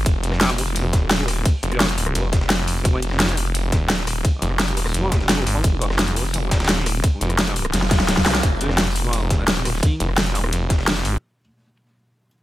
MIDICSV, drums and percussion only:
0, 0, Header, 1, 2, 480
1, 0, Start_track
1, 0, Key_signature, -4, "minor"
1, 0, Tempo, 348837
1, 83, Time_signature, 4, 2, 24, 8
1, 15385, End_track
2, 0, Start_track
2, 0, Title_t, "Drums"
2, 82, Note_on_c, 9, 36, 124
2, 82, Note_on_c, 9, 51, 91
2, 83, Note_on_c, 9, 42, 84
2, 220, Note_off_c, 9, 36, 0
2, 220, Note_off_c, 9, 51, 0
2, 221, Note_off_c, 9, 42, 0
2, 322, Note_on_c, 9, 51, 64
2, 324, Note_on_c, 9, 42, 63
2, 442, Note_on_c, 9, 38, 41
2, 444, Note_on_c, 9, 37, 34
2, 460, Note_off_c, 9, 51, 0
2, 461, Note_off_c, 9, 42, 0
2, 563, Note_off_c, 9, 38, 0
2, 563, Note_on_c, 9, 38, 125
2, 563, Note_on_c, 9, 42, 90
2, 563, Note_on_c, 9, 51, 90
2, 581, Note_off_c, 9, 37, 0
2, 683, Note_off_c, 9, 42, 0
2, 683, Note_on_c, 9, 42, 36
2, 700, Note_off_c, 9, 51, 0
2, 701, Note_off_c, 9, 38, 0
2, 802, Note_on_c, 9, 51, 71
2, 803, Note_on_c, 9, 46, 78
2, 821, Note_off_c, 9, 42, 0
2, 922, Note_off_c, 9, 51, 0
2, 922, Note_on_c, 9, 51, 46
2, 940, Note_off_c, 9, 46, 0
2, 1042, Note_on_c, 9, 46, 85
2, 1043, Note_on_c, 9, 42, 88
2, 1060, Note_off_c, 9, 51, 0
2, 1179, Note_off_c, 9, 46, 0
2, 1180, Note_off_c, 9, 42, 0
2, 1282, Note_on_c, 9, 36, 107
2, 1282, Note_on_c, 9, 38, 58
2, 1282, Note_on_c, 9, 51, 73
2, 1283, Note_on_c, 9, 42, 65
2, 1419, Note_off_c, 9, 36, 0
2, 1420, Note_off_c, 9, 38, 0
2, 1420, Note_off_c, 9, 42, 0
2, 1420, Note_off_c, 9, 51, 0
2, 1522, Note_on_c, 9, 38, 113
2, 1522, Note_on_c, 9, 51, 85
2, 1523, Note_off_c, 9, 38, 0
2, 1523, Note_on_c, 9, 38, 119
2, 1523, Note_on_c, 9, 42, 88
2, 1642, Note_off_c, 9, 38, 0
2, 1642, Note_on_c, 9, 38, 48
2, 1659, Note_off_c, 9, 51, 0
2, 1661, Note_off_c, 9, 42, 0
2, 1761, Note_on_c, 9, 51, 66
2, 1763, Note_on_c, 9, 37, 35
2, 1763, Note_on_c, 9, 46, 82
2, 1779, Note_off_c, 9, 38, 0
2, 1899, Note_off_c, 9, 51, 0
2, 1901, Note_off_c, 9, 37, 0
2, 1901, Note_off_c, 9, 46, 0
2, 2001, Note_on_c, 9, 51, 91
2, 2002, Note_on_c, 9, 36, 127
2, 2002, Note_on_c, 9, 42, 86
2, 2139, Note_off_c, 9, 36, 0
2, 2139, Note_off_c, 9, 51, 0
2, 2140, Note_off_c, 9, 42, 0
2, 2241, Note_on_c, 9, 51, 70
2, 2243, Note_on_c, 9, 42, 64
2, 2362, Note_off_c, 9, 42, 0
2, 2362, Note_on_c, 9, 37, 32
2, 2362, Note_on_c, 9, 42, 35
2, 2379, Note_off_c, 9, 51, 0
2, 2481, Note_on_c, 9, 38, 116
2, 2481, Note_on_c, 9, 51, 94
2, 2482, Note_off_c, 9, 38, 0
2, 2482, Note_off_c, 9, 42, 0
2, 2482, Note_on_c, 9, 38, 125
2, 2482, Note_on_c, 9, 42, 87
2, 2500, Note_off_c, 9, 37, 0
2, 2602, Note_off_c, 9, 42, 0
2, 2602, Note_on_c, 9, 42, 35
2, 2619, Note_off_c, 9, 38, 0
2, 2619, Note_off_c, 9, 51, 0
2, 2722, Note_on_c, 9, 46, 80
2, 2722, Note_on_c, 9, 51, 70
2, 2740, Note_off_c, 9, 42, 0
2, 2843, Note_on_c, 9, 37, 53
2, 2843, Note_on_c, 9, 42, 35
2, 2859, Note_off_c, 9, 51, 0
2, 2860, Note_off_c, 9, 46, 0
2, 2961, Note_on_c, 9, 51, 92
2, 2962, Note_off_c, 9, 42, 0
2, 2962, Note_on_c, 9, 42, 86
2, 2980, Note_off_c, 9, 37, 0
2, 3099, Note_off_c, 9, 51, 0
2, 3100, Note_off_c, 9, 42, 0
2, 3202, Note_on_c, 9, 36, 102
2, 3202, Note_on_c, 9, 38, 60
2, 3202, Note_on_c, 9, 42, 62
2, 3202, Note_on_c, 9, 51, 70
2, 3322, Note_off_c, 9, 38, 0
2, 3322, Note_on_c, 9, 38, 50
2, 3339, Note_off_c, 9, 51, 0
2, 3340, Note_off_c, 9, 36, 0
2, 3340, Note_off_c, 9, 42, 0
2, 3442, Note_off_c, 9, 38, 0
2, 3442, Note_on_c, 9, 38, 113
2, 3442, Note_on_c, 9, 42, 89
2, 3442, Note_on_c, 9, 51, 84
2, 3579, Note_off_c, 9, 42, 0
2, 3580, Note_off_c, 9, 38, 0
2, 3580, Note_off_c, 9, 51, 0
2, 3682, Note_on_c, 9, 46, 83
2, 3682, Note_on_c, 9, 51, 67
2, 3820, Note_off_c, 9, 46, 0
2, 3820, Note_off_c, 9, 51, 0
2, 3922, Note_on_c, 9, 36, 119
2, 3922, Note_on_c, 9, 42, 87
2, 3922, Note_on_c, 9, 51, 89
2, 4059, Note_off_c, 9, 42, 0
2, 4059, Note_off_c, 9, 51, 0
2, 4060, Note_off_c, 9, 36, 0
2, 4162, Note_on_c, 9, 42, 67
2, 4162, Note_on_c, 9, 51, 71
2, 4282, Note_on_c, 9, 38, 39
2, 4283, Note_on_c, 9, 37, 31
2, 4299, Note_off_c, 9, 42, 0
2, 4299, Note_off_c, 9, 51, 0
2, 4402, Note_off_c, 9, 38, 0
2, 4402, Note_on_c, 9, 38, 123
2, 4402, Note_on_c, 9, 51, 90
2, 4403, Note_off_c, 9, 38, 0
2, 4403, Note_on_c, 9, 38, 115
2, 4403, Note_on_c, 9, 42, 86
2, 4420, Note_off_c, 9, 37, 0
2, 4523, Note_off_c, 9, 42, 0
2, 4523, Note_on_c, 9, 42, 36
2, 4540, Note_off_c, 9, 38, 0
2, 4540, Note_off_c, 9, 51, 0
2, 4642, Note_on_c, 9, 46, 85
2, 4642, Note_on_c, 9, 51, 69
2, 4660, Note_off_c, 9, 42, 0
2, 4763, Note_off_c, 9, 51, 0
2, 4763, Note_on_c, 9, 51, 46
2, 4780, Note_off_c, 9, 46, 0
2, 4882, Note_on_c, 9, 42, 93
2, 4883, Note_on_c, 9, 46, 85
2, 4900, Note_off_c, 9, 51, 0
2, 5020, Note_off_c, 9, 42, 0
2, 5020, Note_off_c, 9, 46, 0
2, 5122, Note_on_c, 9, 36, 102
2, 5123, Note_on_c, 9, 38, 59
2, 5123, Note_on_c, 9, 42, 59
2, 5123, Note_on_c, 9, 51, 71
2, 5260, Note_off_c, 9, 36, 0
2, 5260, Note_off_c, 9, 42, 0
2, 5261, Note_off_c, 9, 38, 0
2, 5261, Note_off_c, 9, 51, 0
2, 5362, Note_on_c, 9, 38, 113
2, 5362, Note_on_c, 9, 42, 88
2, 5363, Note_off_c, 9, 38, 0
2, 5363, Note_on_c, 9, 38, 118
2, 5363, Note_on_c, 9, 51, 89
2, 5483, Note_off_c, 9, 38, 0
2, 5483, Note_on_c, 9, 38, 47
2, 5500, Note_off_c, 9, 42, 0
2, 5500, Note_off_c, 9, 51, 0
2, 5603, Note_on_c, 9, 37, 34
2, 5603, Note_on_c, 9, 46, 86
2, 5603, Note_on_c, 9, 51, 68
2, 5621, Note_off_c, 9, 38, 0
2, 5741, Note_off_c, 9, 37, 0
2, 5741, Note_off_c, 9, 46, 0
2, 5741, Note_off_c, 9, 51, 0
2, 5842, Note_on_c, 9, 36, 113
2, 5843, Note_on_c, 9, 42, 84
2, 5843, Note_on_c, 9, 51, 92
2, 5980, Note_off_c, 9, 36, 0
2, 5981, Note_off_c, 9, 42, 0
2, 5981, Note_off_c, 9, 51, 0
2, 6083, Note_on_c, 9, 42, 69
2, 6083, Note_on_c, 9, 51, 70
2, 6203, Note_on_c, 9, 37, 31
2, 6221, Note_off_c, 9, 42, 0
2, 6221, Note_off_c, 9, 51, 0
2, 6322, Note_on_c, 9, 38, 114
2, 6322, Note_on_c, 9, 42, 92
2, 6322, Note_on_c, 9, 51, 87
2, 6341, Note_off_c, 9, 37, 0
2, 6442, Note_off_c, 9, 42, 0
2, 6442, Note_on_c, 9, 42, 36
2, 6460, Note_off_c, 9, 38, 0
2, 6460, Note_off_c, 9, 51, 0
2, 6563, Note_on_c, 9, 46, 81
2, 6563, Note_on_c, 9, 51, 73
2, 6580, Note_off_c, 9, 42, 0
2, 6683, Note_on_c, 9, 37, 51
2, 6700, Note_off_c, 9, 46, 0
2, 6700, Note_off_c, 9, 51, 0
2, 6803, Note_on_c, 9, 42, 93
2, 6803, Note_on_c, 9, 51, 91
2, 6820, Note_off_c, 9, 37, 0
2, 6940, Note_off_c, 9, 42, 0
2, 6941, Note_off_c, 9, 51, 0
2, 7042, Note_on_c, 9, 36, 99
2, 7042, Note_on_c, 9, 42, 65
2, 7043, Note_on_c, 9, 38, 62
2, 7043, Note_on_c, 9, 51, 70
2, 7163, Note_off_c, 9, 38, 0
2, 7163, Note_on_c, 9, 38, 48
2, 7179, Note_off_c, 9, 36, 0
2, 7180, Note_off_c, 9, 42, 0
2, 7180, Note_off_c, 9, 51, 0
2, 7282, Note_off_c, 9, 38, 0
2, 7282, Note_on_c, 9, 38, 113
2, 7282, Note_on_c, 9, 42, 88
2, 7282, Note_on_c, 9, 51, 88
2, 7420, Note_off_c, 9, 38, 0
2, 7420, Note_off_c, 9, 42, 0
2, 7420, Note_off_c, 9, 51, 0
2, 7522, Note_on_c, 9, 51, 67
2, 7523, Note_on_c, 9, 46, 86
2, 7659, Note_off_c, 9, 51, 0
2, 7660, Note_off_c, 9, 46, 0
2, 7762, Note_on_c, 9, 36, 117
2, 7762, Note_on_c, 9, 42, 95
2, 7762, Note_on_c, 9, 51, 89
2, 7899, Note_off_c, 9, 36, 0
2, 7899, Note_off_c, 9, 42, 0
2, 7899, Note_off_c, 9, 51, 0
2, 8002, Note_on_c, 9, 42, 71
2, 8002, Note_on_c, 9, 51, 69
2, 8122, Note_on_c, 9, 37, 32
2, 8122, Note_on_c, 9, 38, 41
2, 8139, Note_off_c, 9, 51, 0
2, 8140, Note_off_c, 9, 42, 0
2, 8242, Note_off_c, 9, 38, 0
2, 8242, Note_on_c, 9, 38, 109
2, 8242, Note_on_c, 9, 42, 91
2, 8242, Note_on_c, 9, 51, 90
2, 8259, Note_off_c, 9, 37, 0
2, 8363, Note_off_c, 9, 42, 0
2, 8363, Note_on_c, 9, 42, 39
2, 8380, Note_off_c, 9, 38, 0
2, 8380, Note_off_c, 9, 51, 0
2, 8482, Note_on_c, 9, 46, 84
2, 8482, Note_on_c, 9, 51, 72
2, 8500, Note_off_c, 9, 42, 0
2, 8602, Note_off_c, 9, 51, 0
2, 8602, Note_on_c, 9, 51, 45
2, 8620, Note_off_c, 9, 46, 0
2, 8722, Note_on_c, 9, 42, 95
2, 8722, Note_on_c, 9, 46, 88
2, 8740, Note_off_c, 9, 51, 0
2, 8859, Note_off_c, 9, 42, 0
2, 8860, Note_off_c, 9, 46, 0
2, 8962, Note_on_c, 9, 36, 99
2, 8962, Note_on_c, 9, 38, 109
2, 8962, Note_on_c, 9, 51, 79
2, 8963, Note_on_c, 9, 42, 65
2, 9083, Note_off_c, 9, 38, 0
2, 9083, Note_off_c, 9, 51, 0
2, 9083, Note_on_c, 9, 38, 95
2, 9083, Note_on_c, 9, 51, 71
2, 9099, Note_off_c, 9, 36, 0
2, 9100, Note_off_c, 9, 42, 0
2, 9143, Note_off_c, 9, 38, 0
2, 9143, Note_off_c, 9, 51, 0
2, 9143, Note_on_c, 9, 38, 96
2, 9143, Note_on_c, 9, 51, 72
2, 9202, Note_off_c, 9, 38, 0
2, 9202, Note_off_c, 9, 51, 0
2, 9202, Note_on_c, 9, 38, 112
2, 9202, Note_on_c, 9, 51, 82
2, 9203, Note_off_c, 9, 38, 0
2, 9203, Note_on_c, 9, 38, 110
2, 9203, Note_on_c, 9, 42, 93
2, 9322, Note_off_c, 9, 38, 0
2, 9322, Note_on_c, 9, 38, 48
2, 9339, Note_off_c, 9, 51, 0
2, 9340, Note_off_c, 9, 42, 0
2, 9442, Note_on_c, 9, 51, 66
2, 9443, Note_on_c, 9, 37, 36
2, 9443, Note_on_c, 9, 46, 85
2, 9460, Note_off_c, 9, 38, 0
2, 9580, Note_off_c, 9, 37, 0
2, 9580, Note_off_c, 9, 46, 0
2, 9580, Note_off_c, 9, 51, 0
2, 9682, Note_on_c, 9, 36, 116
2, 9683, Note_on_c, 9, 42, 95
2, 9683, Note_on_c, 9, 51, 88
2, 9820, Note_off_c, 9, 36, 0
2, 9820, Note_off_c, 9, 51, 0
2, 9821, Note_off_c, 9, 42, 0
2, 9922, Note_on_c, 9, 51, 67
2, 9924, Note_on_c, 9, 42, 71
2, 10043, Note_off_c, 9, 42, 0
2, 10043, Note_on_c, 9, 37, 34
2, 10043, Note_on_c, 9, 42, 39
2, 10060, Note_off_c, 9, 51, 0
2, 10162, Note_on_c, 9, 38, 117
2, 10162, Note_on_c, 9, 51, 91
2, 10164, Note_off_c, 9, 38, 0
2, 10164, Note_off_c, 9, 42, 0
2, 10164, Note_on_c, 9, 38, 111
2, 10164, Note_on_c, 9, 42, 99
2, 10181, Note_off_c, 9, 37, 0
2, 10283, Note_off_c, 9, 42, 0
2, 10283, Note_on_c, 9, 42, 37
2, 10300, Note_off_c, 9, 51, 0
2, 10301, Note_off_c, 9, 38, 0
2, 10403, Note_on_c, 9, 46, 75
2, 10403, Note_on_c, 9, 51, 70
2, 10421, Note_off_c, 9, 42, 0
2, 10524, Note_on_c, 9, 37, 56
2, 10524, Note_on_c, 9, 42, 39
2, 10541, Note_off_c, 9, 46, 0
2, 10541, Note_off_c, 9, 51, 0
2, 10644, Note_off_c, 9, 42, 0
2, 10644, Note_on_c, 9, 38, 61
2, 10644, Note_on_c, 9, 42, 99
2, 10644, Note_on_c, 9, 51, 94
2, 10662, Note_off_c, 9, 37, 0
2, 10764, Note_off_c, 9, 38, 0
2, 10764, Note_on_c, 9, 38, 56
2, 10781, Note_off_c, 9, 42, 0
2, 10781, Note_off_c, 9, 51, 0
2, 10883, Note_off_c, 9, 38, 0
2, 10883, Note_on_c, 9, 36, 104
2, 10883, Note_on_c, 9, 38, 60
2, 10883, Note_on_c, 9, 51, 74
2, 10884, Note_off_c, 9, 38, 0
2, 10884, Note_on_c, 9, 38, 70
2, 10884, Note_on_c, 9, 42, 69
2, 11004, Note_off_c, 9, 38, 0
2, 11004, Note_on_c, 9, 38, 49
2, 11005, Note_off_c, 9, 38, 0
2, 11005, Note_on_c, 9, 38, 71
2, 11020, Note_off_c, 9, 36, 0
2, 11021, Note_off_c, 9, 42, 0
2, 11021, Note_off_c, 9, 51, 0
2, 11123, Note_off_c, 9, 38, 0
2, 11123, Note_on_c, 9, 38, 103
2, 11123, Note_on_c, 9, 51, 78
2, 11125, Note_off_c, 9, 38, 0
2, 11125, Note_on_c, 9, 38, 83
2, 11125, Note_on_c, 9, 42, 94
2, 11243, Note_on_c, 9, 36, 60
2, 11244, Note_off_c, 9, 38, 0
2, 11244, Note_on_c, 9, 38, 79
2, 11261, Note_off_c, 9, 51, 0
2, 11262, Note_off_c, 9, 42, 0
2, 11364, Note_off_c, 9, 38, 0
2, 11364, Note_on_c, 9, 38, 100
2, 11364, Note_on_c, 9, 46, 78
2, 11364, Note_on_c, 9, 51, 64
2, 11380, Note_off_c, 9, 36, 0
2, 11424, Note_off_c, 9, 38, 0
2, 11424, Note_off_c, 9, 51, 0
2, 11424, Note_on_c, 9, 38, 90
2, 11424, Note_on_c, 9, 51, 67
2, 11484, Note_off_c, 9, 38, 0
2, 11484, Note_off_c, 9, 51, 0
2, 11484, Note_on_c, 9, 38, 107
2, 11484, Note_on_c, 9, 51, 82
2, 11485, Note_off_c, 9, 38, 0
2, 11485, Note_on_c, 9, 38, 87
2, 11485, Note_on_c, 9, 42, 40
2, 11502, Note_off_c, 9, 46, 0
2, 11603, Note_on_c, 9, 36, 114
2, 11604, Note_off_c, 9, 42, 0
2, 11604, Note_off_c, 9, 51, 0
2, 11604, Note_on_c, 9, 42, 90
2, 11604, Note_on_c, 9, 51, 87
2, 11622, Note_off_c, 9, 38, 0
2, 11741, Note_off_c, 9, 36, 0
2, 11742, Note_off_c, 9, 42, 0
2, 11742, Note_off_c, 9, 51, 0
2, 11844, Note_on_c, 9, 42, 69
2, 11844, Note_on_c, 9, 51, 69
2, 11964, Note_on_c, 9, 37, 34
2, 11964, Note_on_c, 9, 38, 41
2, 11982, Note_off_c, 9, 42, 0
2, 11982, Note_off_c, 9, 51, 0
2, 12083, Note_off_c, 9, 38, 0
2, 12083, Note_on_c, 9, 38, 117
2, 12083, Note_on_c, 9, 51, 88
2, 12084, Note_off_c, 9, 38, 0
2, 12084, Note_on_c, 9, 38, 121
2, 12084, Note_on_c, 9, 42, 94
2, 12101, Note_off_c, 9, 37, 0
2, 12204, Note_off_c, 9, 42, 0
2, 12204, Note_on_c, 9, 42, 38
2, 12221, Note_off_c, 9, 51, 0
2, 12222, Note_off_c, 9, 38, 0
2, 12323, Note_on_c, 9, 51, 71
2, 12324, Note_on_c, 9, 46, 76
2, 12341, Note_off_c, 9, 42, 0
2, 12444, Note_off_c, 9, 51, 0
2, 12444, Note_on_c, 9, 51, 45
2, 12461, Note_off_c, 9, 46, 0
2, 12563, Note_on_c, 9, 42, 95
2, 12564, Note_on_c, 9, 46, 86
2, 12581, Note_off_c, 9, 51, 0
2, 12700, Note_off_c, 9, 42, 0
2, 12702, Note_off_c, 9, 46, 0
2, 12803, Note_on_c, 9, 36, 98
2, 12803, Note_on_c, 9, 42, 66
2, 12804, Note_on_c, 9, 38, 60
2, 12804, Note_on_c, 9, 51, 71
2, 12940, Note_off_c, 9, 36, 0
2, 12940, Note_off_c, 9, 42, 0
2, 12941, Note_off_c, 9, 38, 0
2, 12941, Note_off_c, 9, 51, 0
2, 13043, Note_on_c, 9, 38, 120
2, 13043, Note_on_c, 9, 42, 93
2, 13044, Note_off_c, 9, 38, 0
2, 13044, Note_on_c, 9, 38, 116
2, 13044, Note_on_c, 9, 51, 87
2, 13164, Note_off_c, 9, 38, 0
2, 13164, Note_on_c, 9, 38, 49
2, 13180, Note_off_c, 9, 42, 0
2, 13181, Note_off_c, 9, 51, 0
2, 13283, Note_on_c, 9, 37, 37
2, 13283, Note_on_c, 9, 46, 81
2, 13284, Note_on_c, 9, 51, 67
2, 13301, Note_off_c, 9, 38, 0
2, 13421, Note_off_c, 9, 37, 0
2, 13421, Note_off_c, 9, 46, 0
2, 13422, Note_off_c, 9, 51, 0
2, 13523, Note_on_c, 9, 36, 126
2, 13524, Note_on_c, 9, 42, 91
2, 13525, Note_on_c, 9, 51, 89
2, 13660, Note_off_c, 9, 36, 0
2, 13661, Note_off_c, 9, 42, 0
2, 13662, Note_off_c, 9, 51, 0
2, 13763, Note_on_c, 9, 42, 66
2, 13764, Note_on_c, 9, 51, 70
2, 13884, Note_on_c, 9, 37, 33
2, 13901, Note_off_c, 9, 42, 0
2, 13901, Note_off_c, 9, 51, 0
2, 14003, Note_on_c, 9, 38, 123
2, 14003, Note_on_c, 9, 42, 87
2, 14004, Note_off_c, 9, 38, 0
2, 14004, Note_on_c, 9, 38, 117
2, 14004, Note_on_c, 9, 51, 94
2, 14021, Note_off_c, 9, 37, 0
2, 14124, Note_off_c, 9, 42, 0
2, 14124, Note_on_c, 9, 42, 37
2, 14141, Note_off_c, 9, 38, 0
2, 14141, Note_off_c, 9, 51, 0
2, 14244, Note_on_c, 9, 46, 72
2, 14244, Note_on_c, 9, 51, 70
2, 14261, Note_off_c, 9, 42, 0
2, 14365, Note_on_c, 9, 37, 58
2, 14381, Note_off_c, 9, 46, 0
2, 14381, Note_off_c, 9, 51, 0
2, 14483, Note_on_c, 9, 51, 91
2, 14485, Note_on_c, 9, 42, 94
2, 14502, Note_off_c, 9, 37, 0
2, 14621, Note_off_c, 9, 51, 0
2, 14623, Note_off_c, 9, 42, 0
2, 14723, Note_on_c, 9, 36, 108
2, 14723, Note_on_c, 9, 38, 61
2, 14723, Note_on_c, 9, 51, 73
2, 14725, Note_on_c, 9, 42, 69
2, 14844, Note_off_c, 9, 38, 0
2, 14844, Note_on_c, 9, 38, 48
2, 14860, Note_off_c, 9, 36, 0
2, 14861, Note_off_c, 9, 51, 0
2, 14863, Note_off_c, 9, 42, 0
2, 14962, Note_off_c, 9, 38, 0
2, 14962, Note_on_c, 9, 38, 115
2, 14962, Note_on_c, 9, 51, 86
2, 14965, Note_off_c, 9, 38, 0
2, 14965, Note_on_c, 9, 38, 120
2, 14965, Note_on_c, 9, 42, 92
2, 15100, Note_off_c, 9, 51, 0
2, 15102, Note_off_c, 9, 38, 0
2, 15102, Note_off_c, 9, 42, 0
2, 15203, Note_on_c, 9, 51, 68
2, 15204, Note_on_c, 9, 46, 77
2, 15341, Note_off_c, 9, 51, 0
2, 15342, Note_off_c, 9, 46, 0
2, 15385, End_track
0, 0, End_of_file